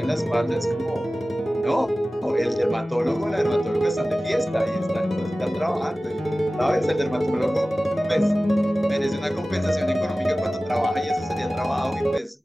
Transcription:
0.00 0.67 A#2 medium
0.00 0.10 E3 soft
0.00 0.39 E4 soft
0.00 0.10 B4 medium
0.12 0.72 E3 soft
0.19 0.25 A#4 medium
0.26 0.32 A#4 medium
0.34 0.40 A#4 medium
0.41 0.71 E4 soft
0.49 0.55 A#4 soft
0.56 0.62 A#4 medium
0.63 0.71 A#4 medium
0.71 2.00 B2 soft
0.80 0.87 A#4 medium
0.88 0.94 A#4 medium
0.96 1.04 A#4 medium
1.04 1.69 E4 soft
1.14 1.19 A#4 soft
1.21 1.29 A#4 medium
1.30 1.38 A#4 medium
1.38 2.04 B3 soft
1.46 1.53 G#4 soft
1.55 1.62 G#4 soft
1.63 1.71 G#4 soft
1.71 2.04 E4 soft
1.80 1.87 G#4 soft
1.88 1.95 G#4 soft
1.96 2.04 G#4 soft
2.04 2.67 B2 soft
2.12 2.20 G#4 soft
2.21 2.28 G#4 soft
2.29 2.37 G#4 soft
2.39 2.70 D#4 soft
2.45 2.53 G#4 soft
2.54 2.61 G#4 soft
2.62 2.70 G#4 soft
2.70 4.44 E3 medium
3.00 3.28 B3 soft
3.07 3.14 E4 medium
3.15 3.21 E4 medium
3.23 3.30 E4 medium
3.29 3.58 B3 soft
3.37 3.44 G#4 medium
3.45 3.50 G#4 medium
3.51 3.59 G#4 medium
3.59 3.88 B3 soft
3.67 3.74 G#4 medium
3.75 3.79 G#4 medium
3.81 3.88 G#4 medium
3.90 4.17 B3 soft
3.97 4.03 D#5 medium
4.04 4.10 D#5 medium
4.11 4.18 D#5 medium
4.18 4.48 B3 soft
4.25 4.31 D#5 medium
4.32 4.38 D#5 medium
4.39 4.47 D#5 medium
4.46 6.14 E3 medium
4.53 4.59 C#5 medium
4.60 4.66 C#5 medium
4.67 4.75 C#5 medium
4.74 5.02 F#3 soft
4.82 4.88 C#5 medium
4.89 4.94 C#5 medium
4.95 5.03 C#5 medium
5.03 5.89 F#3 soft
5.11 5.17 B4 medium
5.18 5.24 B4 medium
5.25 5.32 B4 medium
5.32 5.60 F#4 soft
5.40 5.45 B4 medium
5.46 5.53 B4 medium
5.54 5.61 B4 medium
5.61 5.90 F#4 soft
5.68 5.74 A4 medium
5.75 5.81 A4 medium
5.82 5.90 A4 medium
5.91 6.19 F#4 soft
5.96 6.03 A4 medium
6.04 6.09 A4 medium
6.10 6.18 A4 medium
6.18 7.86 D#3 medium
6.25 6.31 A4 medium
6.32 6.38 A4 medium
6.39 6.47 A4 medium
6.47 6.75 B3 soft
6.53 6.60 F#4 medium
6.61 6.67 F#4 medium
6.68 6.76 F#4 medium
6.76 7.05 B3 soft
6.83 6.89 A4 medium
6.90 6.97 A4 medium
6.98 7.05 A4 medium
7.06 7.35 B3 soft
7.13 7.19 A4 medium
7.20 7.27 A4 medium
7.28 7.35 A4 medium
7.36 7.61 B3 soft
7.42 7.46 C#5 medium
7.48 7.55 C#5 medium
7.56 7.63 C#5 medium
7.63 7.90 B3 soft
7.71 7.76 C#5 medium
7.78 7.84 C#5 medium
7.85 7.91 C#5 medium
7.91 9.47 E3 medium
7.97 8.03 D#5 medium
8.04 8.09 D#5 medium
8.10 8.17 D#5 medium
8.16 8.42 G#3 soft
8.22 8.28 D#5 medium
8.30 8.34 D#5 medium
8.35 8.43 D#5 medium
8.44 9.23 G#3 soft
8.49 8.55 C#5 medium
8.57 8.62 C#5 medium
8.63 8.70 C#5 medium
8.68 8.97 G#4 soft
8.75 8.82 C#5 medium
8.83 8.88 C#5 medium
8.89 8.96 C#5 medium
8.98 9.23 G#4 medium
9.04 9.10 B4 medium
9.12 9.16 B4 medium
9.18 9.24 B4 medium
9.25 9.51 G#4 medium
9.30 9.36 B4 medium
9.38 9.43 B4 medium
9.44 9.51 B4 medium
9.50 11.12 F#2 medium
9.56 9.62 D#5 medium
9.63 9.67 D#5 medium
9.68 9.76 D#5 medium
9.76 10.01 B3 soft
9.81 9.87 D#5 medium
9.88 9.94 D#5 medium
9.95 10.03 D#5 medium
10.03 10.88 B3 medium
10.09 10.15 D#5 medium
10.17 10.24 D#5 medium
10.25 10.33 D#5 medium
10.31 10.60 A4 medium
10.38 10.44 E5 medium
10.46 10.51 E5 medium
10.53 10.60 E5 medium
10.61 10.89 A4 medium
10.70 10.75 F#5 medium
10.76 10.82 F#5 medium
10.84 10.90 F#5 medium
10.90 11.17 A4 medium
10.95 11.02 F#5 medium
11.03 11.09 F#5 medium
11.10 11.16 F#5 medium
11.17 12.18 E2 medium
11.22 11.29 G#5 medium
11.30 11.35 G#5 medium
11.36 11.43 G#5 medium
11.43 11.70 B3 medium
11.50 11.56 G#5 medium
11.57 11.63 G#5 medium
11.64 11.71 G#5 medium
11.72 12.18 B3 medium
11.78 11.84 G#5 medium
11.85 11.91 G#5 medium
11.92 11.98 G#5 medium
12.00 12.18 G#4 medium
12.05 12.12 C#5 medium
12.13 12.18 C#5 medium

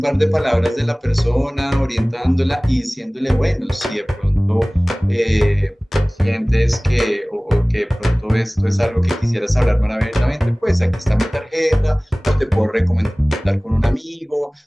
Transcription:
0.12 0.35 G2 medium
0.12 cajon slap soft
0.25 cajon slap soft
0.38 cajon bass medium
0.51 0.64 F2 medium
0.51 cajon slap soft
0.66 cajon slap medium
0.78 0.90 A#2 medium
0.78 cajon slap soft
0.91 cajon slap soft
1.05 1.18 G#1 medium
1.05 cajon slap soft
1.18 1.40 A#1 medium
1.18 cajon bass medium
1.31 cajon slap soft
1.45 cajon slap soft
1.58 muted fingered electric bass stroke soft
1.58 cajon bass medium
1.72 1.82 A#1 medium
1.72 cajon slap medium
1.85 cajon slap soft
1.97 2.09 A#2 medium
1.97 cajon bass medium
2.12 cajon slap soft
2.25 2.46 F2 medium
2.25 cajon slap soft
2.38 cajon slap soft
2.51 cajon bass medium
2.64 2.75 A#1 medium
2.64 cajon bass medium
2.64 cajon slap soft
3.30 3.51 G1 loud
3.30 cajon bass loud
3.44 cajon slap soft
3.57 cajon slap soft
3.69 muted fingered electric bass stroke soft
3.69 cajon bass medium
3.82 cajon slap loud
3.82 clap loud
3.97 cajon slap soft
4.09 muted fingered electric bass stroke soft
4.09 cajon bass medium
4.23 4.34 G1 medium
4.23 cajon slap soft
4.36 4.57 G2 loud
4.36 cajon slap soft
4.49 cajon slap soft
4.62 cajon bass loud
4.76 4.86 F2 loud
4.76 cajon slap soft
4.88 cajon slap loud
4.88 clap medium
5.02 5.13 G2 loud
5.02 cajon slap soft
5.28 5.39 F1 medium
5.28 cajon slap soft
5.41 5.63 G1 loud
5.41 cajon bass loud
5.55 cajon slap soft
5.69 cajon slap soft
5.81 muted fingered electric bass stroke soft
5.81 cajon slap soft
5.93 6.04 G1 medium
5.93 cajon slap loud
5.93 clap loud
6.08 cajon slap soft
6.20 6.31 G2 loud
6.20 cajon bass loud
6.34 cajon slap soft
6.47 6.68 B1 loud
6.47 cajon slap medium
6.61 cajon slap soft
6.73 cajon bass medium
6.85 6.96 G1 medium
6.85 cajon bass medium
6.85 cajon slap soft
7.00 cajon slap loud
7.00 clap loud
7.12 cajon slap soft
7.38 cajon slap soft
7.51 7.73 A#1 loud
7.51 cajon bass loud
7.65 cajon slap soft
7.78 cajon slap soft
7.90 muted fingered electric bass stroke medium
7.90 cajon bass medium
8.04 8.15 A#1 loud
8.04 cajon slap loud
8.04 clap medium
8.17 cajon slap soft
8.30 8.41 A#2 loud
8.30 cajon bass medium
8.45 cajon slap soft
8.57 8.79 G2 loud
8.57 cajon slap soft
8.70 cajon slap soft
8.83 cajon bass medium
8.96 9.07 F2 medium
8.96 cajon slap soft
9.10 cajon slap loud
9.10 clap loud
9.22 9.33 A#2 loud
9.22 cajon slap soft
9.49 9.62 G#1 medium
9.49 cajon slap soft
9.62 9.83 A#1 loud
9.62 cajon bass loud
9.76 cajon slap soft
9.89 cajon slap soft
10.01 muted fingered electric bass stroke medium
10.01 cajon bass loud
10.14 10.26 A#1 medium
10.14 cajon slap loud
10.14 clap loud
10.28 cajon slap soft
10.41 10.52 A#2 loud
10.41 cajon bass loud
10.55 cajon slap soft
10.68 10.90 F2 loud
10.68 cajon slap soft
10.80 cajon slap soft
10.93 cajon bass medium
11.06 11.17 A#1 loud
11.06 cajon bass medium
11.06 cajon slap soft
11.21 cajon slap loud
11.21 clap loud
11.33 cajon bass medium
11.59 cajon slap soft
11.72 11.94 G1 loud
11.72 cajon bass loud
11.86 cajon slap soft
12.00 cajon slap soft
12.12 muted fingered electric bass stroke soft
12.12 cajon bass medium
12.26 12.37 G1 loud
12.26 cajon slap loud
12.26 clap loud
12.39 cajon slap soft
12.52 12.63 G2 loud
12.52 cajon bass loud
12.67 cajon slap soft
12.79 13.00 F2 medium
12.79 cajon slap medium
12.92 cajon slap soft
13.05 cajon bass loud
13.19 13.29 D2 medium
13.19 cajon slap soft
13.32 cajon slap loud
13.32 clap medium
13.44 13.55 G2 loud
13.44 cajon slap soft
13.71 13.82 F1 medium
13.71 cajon slap soft
13.84 13.95 G1 loud
13.84 cajon bass loud

